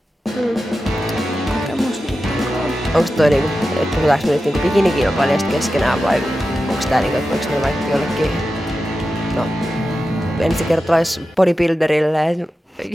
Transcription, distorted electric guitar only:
0.86 1.16 A2 medium
0.86 1.16 E3 loud
0.86 1.16 A3 loud
1.16 1.46 F#3 loud
1.16 1.47 C#4 loud
1.16 1.47 F#4 loud
1.47 1.62 D3 loud
1.47 1.62 A3 loud
1.47 1.63 D4 loud
2.24 2.84 B2 medium
2.24 2.84 F#3 loud
2.24 2.83 B3 medium
2.84 3.00 E3 medium
2.84 3.00 B3 loud
2.84 3.00 E4 medium
3.02 muted distorted electric guitar stroke medium
3.17 3.29 A2 medium
3.17 3.29 E3 medium
3.32 3.61 A2 loud
3.32 3.62 E3 loud
3.32 3.63 A3 loud
3.62 3.93 F#3 loud
3.62 3.93 C#4 loud
3.62 3.93 F#4 loud
3.93 4.08 D3 loud
3.93 4.09 A3 loud
3.93 4.09 D4 loud
4.55 5.01 D3 medium
4.55 5.01 A3 loud
4.55 5.02 D4 loud
5.01 5.17 E3 medium
5.01 5.15 B3 loud
5.01 5.16 E4 loud
5.15 5.47 G3 loud
5.15 5.48 D4 loud
5.15 5.48 G4 loud
5.48 5.78 E3 medium
5.48 5.78 B3 loud
5.48 5.79 E4 loud
5.78 6.08 C3 loud
5.78 6.09 G3 loud
5.78 6.10 C4 loud
6.09 6.25 C3 medium
6.09 6.23 G3 medium
6.09 6.23 C4 medium
6.24 6.39 C3 medium
6.24 6.40 G3 medium
6.24 6.40 C4 medium
6.40 6.69 C3 loud
6.40 6.70 G3 loud
6.40 6.70 C4 loud
6.70 6.85 C3 medium
6.70 6.85 G3 medium
6.70 6.85 C4 medium
6.86 7.01 C3 medium
6.86 7.01 G3 medium
6.86 7.01 C4 medium
7.01 7.30 D3 loud
7.01 7.31 A3 medium
7.01 7.32 D4 loud
7.31 7.48 D3 medium
7.31 7.47 A3 loud
7.31 7.47 D4 medium
7.48 7.62 D3 medium
7.48 7.62 A3 medium
7.48 7.63 D4 medium
7.63 7.93 D3 loud
7.63 7.93 A3 loud
7.63 7.94 D4 loud
7.94 8.09 D3 medium
7.94 8.09 A3 medium
7.94 8.08 D4 medium
8.09 8.23 D3 medium
8.09 8.24 A3 medium
8.09 8.23 D4 medium
8.23 10.49 A2 medium
8.23 10.51 E3 medium
8.23 10.53 A3 loud
10.50 10.64 A2 medium
10.50 10.65 E3 loud
10.50 10.66 A3 medium

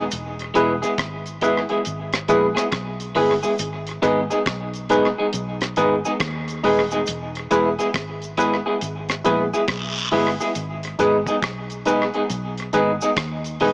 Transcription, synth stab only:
0.55 0.73 E4 medium
0.55 0.73 G#4 medium
0.55 0.74 B4 loud
1.42 1.60 E4 loud
1.42 1.60 G#4 medium
1.42 1.61 B4 loud
2.29 2.47 E4 medium
2.29 2.47 G#4 medium
2.29 2.47 B4 loud
3.16 3.34 E4 medium
3.16 3.34 G#4 medium
3.16 3.34 B4 loud
4.02 4.20 D#4 medium
4.02 4.21 G#4 medium
4.02 4.21 B4 loud
4.90 5.08 D#4 loud
4.90 5.08 G#4 medium
4.90 5.08 B4 loud
5.77 5.95 D#4 loud
5.77 5.95 G#4 medium
5.77 5.95 B4 loud
6.63 6.82 D#4 medium
6.63 6.82 G#4 medium
6.63 6.82 B4 loud
7.51 7.69 E4 medium
7.51 7.69 G#4 medium
7.51 7.69 B4 loud
8.38 8.56 E4 loud
8.38 8.56 G#4 medium
8.38 8.56 B4 loud
9.24 9.43 E4 medium
9.24 9.43 G#4 medium
9.24 9.43 B4 loud
10.12 10.30 E4 medium
10.12 10.30 G#4 medium
10.12 10.30 B4 loud
10.99 11.17 D#4 medium
10.99 11.17 G#4 medium
10.99 11.17 B4 loud
11.86 12.04 D#4 medium
11.86 12.04 G#4 medium
11.86 12.04 B4 loud
12.73 12.91 D#4 medium
12.73 12.91 G#4 medium
12.73 12.92 B4 loud
13.61 13.73 D#4 medium
13.61 13.73 G#4 medium
13.61 13.73 B4 loud

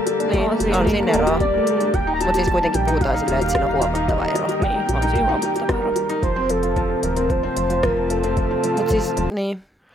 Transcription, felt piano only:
0.00 0.06 G3 medium
0.00 0.47 A#3 loud
0.00 0.20 D4 medium
0.06 0.19 G3 medium
0.20 0.33 D4 medium
0.33 0.41 G3 medium
0.47 0.54 A#3 medium
0.60 0.68 G3 medium
0.73 0.81 A#3 medium
0.87 0.94 G3 medium
1.00 1.12 A#3 medium
1.13 1.21 A#3 medium
1.27 1.40 G4 medium
1.40 1.53 G3 medium
1.54 1.67 A#4 medium
1.67 1.80 A4 medium
1.81 1.93 D4 medium
1.94 2.02 G3 medium
2.07 2.20 D#4 medium
2.21 2.33 G3 medium
2.34 2.47 G4 medium
2.47 2.55 G3 medium
2.61 2.69 D#4 medium
2.74 2.82 G3 medium
2.87 2.95 D#4 medium
3.01 3.09 G3 medium
3.14 3.27 D#4 loud
3.28 3.41 G3 medium
3.41 3.54 G4 medium
3.54 3.62 G3 medium
3.68 3.76 D#4 medium
3.81 3.89 G3 medium
3.95 4.03 D#4 loud
4.08 4.16 G3 medium
4.21 4.34 D#4 loud
4.35 4.48 G3 medium
4.48 4.61 G4 medium
4.62 4.69 G3 medium
4.75 4.83 D#4 medium
4.89 4.97 G3 medium
5.02 5.10 D#4 loud
5.16 5.23 G3 medium
5.29 5.42 D#4 loud
5.42 5.55 G3 medium
5.56 5.68 G4 medium
5.69 5.77 G3 loud
5.83 5.90 D#4 medium
5.96 6.04 G3 medium
6.09 6.17 D#4 loud
6.23 6.30 F3 medium
6.36 6.49 C4 medium
6.50 6.62 F3 medium
6.63 6.76 F4 medium
6.76 6.84 F3 loud
6.90 6.97 C4 medium
7.03 7.11 F3 medium
7.17 7.24 C4 medium
7.30 7.38 F3 medium
7.43 7.56 C4 medium
7.57 7.69 F3 medium
7.70 7.83 F4 medium
7.83 7.91 F3 loud
7.97 8.04 C4 medium
8.10 8.18 F3 medium
8.24 8.31 C4 medium
8.37 8.45 F3 medium
8.51 8.63 C4 medium
8.64 8.77 F3 medium
8.78 8.90 F4 medium
8.91 8.98 F3 medium
9.04 9.12 C4 medium
9.17 9.25 F3 medium

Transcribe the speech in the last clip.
niin, on siinä, on siinä niinku, eroa. Mm. Mutta siis kuitenkin puhutaan silleen, että siinä on huomattava ero. Niin, on siinä huomattava ero. Mm. Jep. Mut siis, niin.